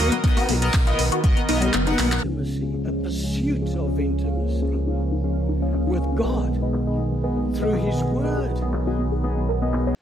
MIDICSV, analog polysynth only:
0, 0, Header, 1, 2, 480
1, 0, Start_track
1, 0, Tempo, 500000
1, 228, Time_signature, 4, 2, 24, 8
1, 9551, End_track
2, 0, Start_track
2, 0, Title_t, "Analog polysynth"
2, 0, Program_c, 0, 90
2, 0, Note_on_c, 0, 58, 101
2, 0, Note_on_c, 0, 66, 89
2, 0, Note_on_c, 0, 75, 110
2, 96, Note_off_c, 0, 75, 0
2, 97, Note_off_c, 0, 58, 0
2, 97, Note_off_c, 0, 66, 0
2, 228, Note_on_c, 0, 59, 100
2, 228, Note_on_c, 0, 70, 88
2, 228, Note_on_c, 0, 75, 107
2, 373, Note_off_c, 0, 59, 0
2, 373, Note_off_c, 0, 70, 0
2, 373, Note_off_c, 0, 75, 0
2, 596, Note_on_c, 0, 59, 74
2, 596, Note_on_c, 0, 70, 73
2, 596, Note_on_c, 0, 75, 86
2, 729, Note_off_c, 0, 59, 0
2, 729, Note_off_c, 0, 70, 0
2, 729, Note_off_c, 0, 75, 0
2, 837, Note_on_c, 0, 59, 85
2, 837, Note_on_c, 0, 70, 78
2, 837, Note_on_c, 0, 75, 91
2, 969, Note_off_c, 0, 59, 0
2, 969, Note_off_c, 0, 70, 0
2, 969, Note_off_c, 0, 75, 0
2, 1190, Note_on_c, 0, 59, 99
2, 1190, Note_on_c, 0, 70, 90
2, 1190, Note_on_c, 0, 75, 111
2, 1334, Note_off_c, 0, 59, 0
2, 1334, Note_off_c, 0, 70, 0
2, 1334, Note_off_c, 0, 75, 0
2, 1429, Note_on_c, 0, 70, 86
2, 1429, Note_on_c, 0, 75, 104
2, 1430, Note_on_c, 0, 59, 92
2, 1652, Note_off_c, 0, 59, 0
2, 1652, Note_off_c, 0, 70, 0
2, 1652, Note_off_c, 0, 75, 0
2, 1795, Note_on_c, 0, 59, 83
2, 1796, Note_on_c, 0, 70, 76
2, 1796, Note_on_c, 0, 78, 89
2, 2121, Note_off_c, 0, 59, 0
2, 2121, Note_off_c, 0, 70, 0
2, 2121, Note_off_c, 0, 78, 0
2, 2148, Note_on_c, 0, 61, 97
2, 2148, Note_on_c, 0, 68, 87
2, 2293, Note_off_c, 0, 61, 0
2, 2293, Note_off_c, 0, 68, 0
2, 2515, Note_on_c, 0, 61, 73
2, 2515, Note_on_c, 0, 77, 80
2, 2516, Note_on_c, 0, 68, 66
2, 2648, Note_off_c, 0, 61, 0
2, 2649, Note_off_c, 0, 68, 0
2, 2649, Note_off_c, 0, 77, 0
2, 2756, Note_on_c, 0, 61, 79
2, 2756, Note_on_c, 0, 68, 73
2, 2756, Note_on_c, 0, 77, 86
2, 2889, Note_off_c, 0, 61, 0
2, 2889, Note_off_c, 0, 68, 0
2, 2889, Note_off_c, 0, 77, 0
2, 3108, Note_on_c, 0, 61, 94
2, 3109, Note_on_c, 0, 68, 88
2, 3109, Note_on_c, 0, 77, 103
2, 3253, Note_off_c, 0, 61, 0
2, 3253, Note_off_c, 0, 68, 0
2, 3253, Note_off_c, 0, 77, 0
2, 3476, Note_on_c, 0, 61, 85
2, 3476, Note_on_c, 0, 68, 74
2, 3476, Note_on_c, 0, 77, 92
2, 3685, Note_off_c, 0, 61, 0
2, 3685, Note_off_c, 0, 68, 0
2, 3685, Note_off_c, 0, 77, 0
2, 3716, Note_on_c, 0, 61, 93
2, 3716, Note_on_c, 0, 68, 85
2, 3716, Note_on_c, 0, 77, 105
2, 3937, Note_off_c, 0, 61, 0
2, 3937, Note_off_c, 0, 68, 0
2, 3937, Note_off_c, 0, 77, 0
2, 4068, Note_on_c, 0, 61, 94
2, 4068, Note_on_c, 0, 68, 86
2, 4068, Note_on_c, 0, 77, 100
2, 4213, Note_off_c, 0, 61, 0
2, 4213, Note_off_c, 0, 68, 0
2, 4213, Note_off_c, 0, 77, 0
2, 4435, Note_on_c, 0, 61, 74
2, 4435, Note_on_c, 0, 68, 67
2, 4435, Note_on_c, 0, 77, 84
2, 4568, Note_off_c, 0, 68, 0
2, 4569, Note_off_c, 0, 61, 0
2, 4569, Note_off_c, 0, 77, 0
2, 4676, Note_on_c, 0, 61, 78
2, 4676, Note_on_c, 0, 68, 72
2, 4676, Note_on_c, 0, 77, 89
2, 4809, Note_off_c, 0, 61, 0
2, 4809, Note_off_c, 0, 68, 0
2, 4809, Note_off_c, 0, 77, 0
2, 5030, Note_on_c, 0, 61, 93
2, 5030, Note_on_c, 0, 68, 85
2, 5030, Note_on_c, 0, 77, 103
2, 5174, Note_off_c, 0, 61, 0
2, 5174, Note_off_c, 0, 68, 0
2, 5174, Note_off_c, 0, 77, 0
2, 5396, Note_on_c, 0, 61, 83
2, 5396, Note_on_c, 0, 68, 76
2, 5396, Note_on_c, 0, 77, 91
2, 5605, Note_off_c, 0, 61, 0
2, 5605, Note_off_c, 0, 68, 0
2, 5605, Note_off_c, 0, 77, 0
2, 5635, Note_on_c, 0, 61, 96
2, 5635, Note_on_c, 0, 68, 86
2, 5635, Note_on_c, 0, 77, 103
2, 5856, Note_off_c, 0, 68, 0
2, 5857, Note_off_c, 0, 61, 0
2, 5857, Note_off_c, 0, 77, 0
2, 5989, Note_on_c, 0, 68, 89
2, 5989, Note_on_c, 0, 75, 105
2, 5990, Note_on_c, 0, 59, 92
2, 6134, Note_off_c, 0, 59, 0
2, 6134, Note_off_c, 0, 68, 0
2, 6134, Note_off_c, 0, 75, 0
2, 6356, Note_on_c, 0, 59, 75
2, 6356, Note_on_c, 0, 68, 69
2, 6356, Note_on_c, 0, 75, 80
2, 6489, Note_off_c, 0, 59, 0
2, 6489, Note_off_c, 0, 68, 0
2, 6489, Note_off_c, 0, 75, 0
2, 6595, Note_on_c, 0, 59, 79
2, 6595, Note_on_c, 0, 68, 71
2, 6595, Note_on_c, 0, 75, 86
2, 6728, Note_off_c, 0, 68, 0
2, 6728, Note_off_c, 0, 75, 0
2, 6729, Note_off_c, 0, 59, 0
2, 6948, Note_on_c, 0, 68, 89
2, 6948, Note_on_c, 0, 75, 102
2, 6949, Note_on_c, 0, 59, 94
2, 7093, Note_off_c, 0, 59, 0
2, 7093, Note_off_c, 0, 68, 0
2, 7093, Note_off_c, 0, 75, 0
2, 7315, Note_on_c, 0, 59, 85
2, 7315, Note_on_c, 0, 68, 77
2, 7315, Note_on_c, 0, 75, 91
2, 7524, Note_off_c, 0, 59, 0
2, 7524, Note_off_c, 0, 75, 0
2, 7525, Note_off_c, 0, 68, 0
2, 7555, Note_on_c, 0, 59, 98
2, 7555, Note_on_c, 0, 68, 86
2, 7555, Note_on_c, 0, 75, 105
2, 7776, Note_off_c, 0, 59, 0
2, 7776, Note_off_c, 0, 68, 0
2, 7777, Note_off_c, 0, 75, 0
2, 7908, Note_on_c, 0, 59, 93
2, 7908, Note_on_c, 0, 68, 87
2, 7908, Note_on_c, 0, 75, 104
2, 8053, Note_off_c, 0, 59, 0
2, 8053, Note_off_c, 0, 68, 0
2, 8053, Note_off_c, 0, 75, 0
2, 8274, Note_on_c, 0, 59, 74
2, 8274, Note_on_c, 0, 68, 69
2, 8275, Note_on_c, 0, 75, 82
2, 8408, Note_off_c, 0, 59, 0
2, 8408, Note_off_c, 0, 68, 0
2, 8408, Note_off_c, 0, 75, 0
2, 8515, Note_on_c, 0, 59, 81
2, 8515, Note_on_c, 0, 68, 75
2, 8515, Note_on_c, 0, 75, 89
2, 8648, Note_off_c, 0, 59, 0
2, 8648, Note_off_c, 0, 68, 0
2, 8648, Note_off_c, 0, 75, 0
2, 8868, Note_on_c, 0, 59, 94
2, 8868, Note_on_c, 0, 68, 87
2, 8868, Note_on_c, 0, 75, 104
2, 9013, Note_off_c, 0, 59, 0
2, 9013, Note_off_c, 0, 68, 0
2, 9013, Note_off_c, 0, 75, 0
2, 9234, Note_on_c, 0, 59, 84
2, 9234, Note_on_c, 0, 68, 74
2, 9234, Note_on_c, 0, 75, 90
2, 9444, Note_off_c, 0, 59, 0
2, 9444, Note_off_c, 0, 68, 0
2, 9444, Note_off_c, 0, 75, 0
2, 9475, Note_on_c, 0, 59, 97
2, 9475, Note_on_c, 0, 68, 85
2, 9475, Note_on_c, 0, 75, 107
2, 9551, Note_off_c, 0, 59, 0
2, 9551, Note_off_c, 0, 68, 0
2, 9551, Note_off_c, 0, 75, 0
2, 9551, End_track
0, 0, End_of_file